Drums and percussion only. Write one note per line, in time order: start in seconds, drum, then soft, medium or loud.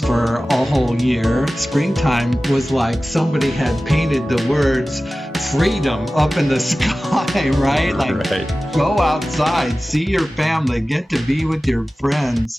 0.03 kick loud
0.03 closed hi-hat medium
0.27 closed hi-hat medium
0.51 snare loud
0.51 clap medium
0.51 closed hi-hat medium
0.51 tambourine medium
0.75 kick loud
0.75 closed hi-hat medium
0.88 closed hi-hat soft
0.99 closed hi-hat medium
1.24 kick medium
1.24 closed hi-hat medium
1.48 snare loud
1.48 clap medium
1.48 closed hi-hat loud
1.48 tambourine medium
1.72 open hi-hat medium
1.96 kick loud
1.96 closed hi-hat medium
2.20 closed hi-hat medium
2.33 kick loud
2.44 snare loud
2.44 clap medium
2.44 closed hi-hat medium
2.44 tambourine medium
2.69 closed hi-hat medium
2.81 closed hi-hat soft
2.93 kick loud
2.93 closed hi-hat medium
3.17 closed hi-hat medium
3.41 snare loud
3.41 clap medium
3.41 closed hi-hat loud
3.41 tambourine medium
3.66 kick medium
3.66 open hi-hat medium
3.78 closed hi-hat medium
3.90 kick loud
3.90 closed hi-hat medium
4.14 closed hi-hat medium
4.38 snare loud
4.38 clap medium
4.38 closed hi-hat medium
4.38 tambourine medium
4.62 kick loud
4.62 closed hi-hat medium
4.75 closed hi-hat soft
4.87 closed hi-hat medium
5.11 closed hi-hat medium
5.35 snare loud
5.35 clap medium
5.35 closed hi-hat loud
5.35 tambourine medium
5.59 kick loud
5.59 open hi-hat medium
5.72 closed hi-hat medium
5.83 closed hi-hat medium
6.07 closed hi-hat medium
6.20 kick medium
6.31 snare loud
6.31 clap medium
6.31 closed hi-hat medium
6.31 tambourine medium
6.56 closed hi-hat medium
6.68 closed hi-hat soft
6.80 kick loud
6.80 closed hi-hat medium
7.04 closed hi-hat medium
7.28 snare loud
7.28 clap medium
7.28 closed hi-hat loud
7.28 tambourine medium
7.52 kick loud
7.52 open hi-hat medium
7.65 closed hi-hat medium
7.77 kick loud
7.77 closed hi-hat medium
8.01 closed hi-hat medium
8.25 snare loud
8.25 clap medium
8.25 closed hi-hat medium
8.25 tambourine medium
8.49 kick loud
8.49 closed hi-hat medium
8.61 closed hi-hat soft
8.73 closed hi-hat medium
8.98 kick medium
8.98 closed hi-hat medium
9.22 snare medium
9.22 clap medium
9.22 closed hi-hat loud
9.34 snare medium
9.46 snare medium
9.46 open hi-hat medium
9.58 snare loud
9.70 kick loud
9.70 closed hi-hat medium
9.95 closed hi-hat medium
10.07 kick medium
10.18 snare loud
10.18 closed hi-hat medium
10.43 closed hi-hat medium
10.55 closed hi-hat soft
10.67 kick medium
10.67 closed hi-hat medium
10.91 closed hi-hat medium
11.15 snare medium
11.15 closed hi-hat medium
11.39 kick medium
11.39 closed hi-hat medium
11.52 closed hi-hat soft
11.64 kick loud
11.64 closed hi-hat medium
11.88 closed hi-hat medium
12.12 snare loud
12.12 closed hi-hat medium
12.36 kick loud
12.36 closed hi-hat medium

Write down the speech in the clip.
for a whole year, springtime was like somebody had painted the words freedom up in the sky, right? Like right. go outside, see your family, get to be with your friends,